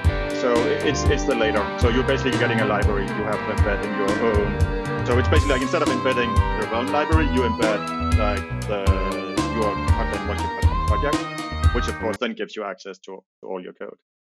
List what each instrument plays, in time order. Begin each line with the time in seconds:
Already playing: transistor combo organ G4
0.04 picked electric bass G1, clean electric guitar G2 D3 G3 A#3 D4 G4, transistor combo organ D5 A#5, kick, closed hi-hat
0.09 lead electric guitar D4
0.30 clean electric guitar G3 A#3 D4 G4, closed hi-hat
0.56 picked electric bass G1, clean electric guitar G2 D3 G3 A#3 D4 G4, snare, closed hi-hat
0.80 lead electric guitar F4, closed hi-hat
0.93 picked electric bass D2
1.06 lead electric guitar G4, kick, closed hi-hat
1.30 clean electric guitar G3 A#3 D4 G4, closed hi-hat
1.34 lead electric guitar G4
1.43 picked electric bass D2
1.55 clean electric guitar G3 A#3 D4 G4, lead electric guitar G3, closed hi-hat
1.81 picked electric bass C2, clean electric guitar C3 E3 G3 E4 G4, lead electric guitar A#3, transistor combo organ E5 C6, kick, closed hi-hat
2.06 clean electric guitar G3 E4 G4, closed hi-hat
2.32 picked electric bass A#2, clean electric guitar C3 E3 G3 E4 G4, lead electric guitar A#3, snare, closed hi-hat
2.58 lead electric guitar C4, closed hi-hat
2.69 picked electric bass G2
2.82 lead electric guitar A#3, kick, closed hi-hat
3.07 clean electric guitar G3 E4 G4, lead electric guitar G#3, closed hi-hat
3.20 picked electric bass G#1
3.32 clean electric guitar E3 G3 E4 G4, lead electric guitar A#3, closed hi-hat
3.57 picked electric bass G1, clean electric guitar G2 D3 G3 A#3 D4 G4, transistor combo organ G4 D5 A#5, kick, closed hi-hat
3.82 clean electric guitar G3 A#3 D4 G4, lead electric guitar C4, closed hi-hat
4.07 picked electric bass G1, clean electric guitar G2 D3 G3 A#3 D4 G4, lead electric guitar A#3, snare, closed hi-hat
4.34 kick, closed hi-hat
4.46 picked electric bass D2
4.60 kick, closed hi-hat, high tom
4.84 clean electric guitar G3 A#3 D4 G4, closed hi-hat, mid tom
4.98 picked electric bass A#1, mid tom
5.10 clean electric guitar G3 A#3 D4 G4, closed hi-hat, floor tom
5.24 floor tom
5.34 picked electric bass C2, clean electric guitar C3, lead electric guitar C5, kick, closed hi-hat, crash
5.62 lead electric guitar C#5, closed hi-hat
5.85 picked electric bass G2, clean electric guitar E4, lead electric guitar C5, snare, closed hi-hat
6.12 clean electric guitar G3, closed hi-hat
6.24 picked electric bass G2
6.36 clean electric guitar G4, lead electric guitar A#4, kick, closed hi-hat
6.62 clean electric guitar E4, lead electric guitar G#4, closed hi-hat
6.74 picked electric bass G2
6.88 clean electric guitar G3, lead electric guitar A#4, closed hi-hat
7.12 clean electric guitar E2, picked electric bass E2, lead electric guitar B4, kick, closed hi-hat
7.37 closed hi-hat
7.61 picked electric bass E3, clean electric guitar E4, lead electric guitar E5, snare, closed hi-hat
7.87 clean electric guitar B3, closed hi-hat
8.00 picked electric bass E2
8.11 clean electric guitar G#4, kick, closed hi-hat
8.36 clean electric guitar E4, closed hi-hat
8.50 picked electric bass B1
8.62 clean electric guitar B3, closed hi-hat
8.86 clean electric guitar G2, picked electric bass G2, lead electric guitar C5, kick, closed hi-hat
9.12 lead electric guitar D5, closed hi-hat
9.37 picked electric bass D2, clean electric guitar D4, lead electric guitar C5, snare, closed hi-hat
9.61 clean electric guitar A#3, lead electric guitar C5, closed hi-hat
9.76 picked electric bass D2
9.87 clean electric guitar G4, lead electric guitar A#4, kick, closed hi-hat
10.10 clean electric guitar D4, snare, closed hi-hat
10.14 lead electric guitar G#4
10.25 picked electric bass E2
10.37 clean electric guitar A#3, lead electric guitar A#4, snare, closed hi-hat
10.62 picked electric bass D#2, clean electric guitar D#3, lead electric guitar C5, kick, closed hi-hat
10.88 kick, closed hi-hat
11.13 picked electric bass D#3, clean electric guitar D#4, lead electric guitar D#5, snare, closed hi-hat
11.38 clean electric guitar A#3, snare, closed hi-hat
11.52 picked electric bass D#2
11.63 clean electric guitar G4, kick, closed hi-hat
11.87 clean electric guitar D#4, closed hi-hat
12.00 picked electric bass G2
12.13 clean electric guitar A#3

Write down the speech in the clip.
So it's it's the later. So you're basically getting a library you have to embed in your own. So it's basically like instead of embedding the Realm library, you embed like the your Kotlin multi-platform project, which of course then gives you access to, to all your code.